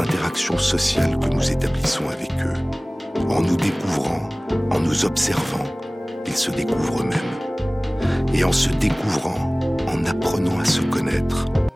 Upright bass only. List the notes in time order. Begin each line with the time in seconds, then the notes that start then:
0.53 G1
0.97 F1
2.30 F1
3.18 G1
4.06 A1
4.50 G1
6.53 muted upright bass stroke
6.71 A1
7.59 G1
8.03 F1
9.36 F1
9.80 G1
10.24 A1
10.68 F1
11.12 F1
11.56 G1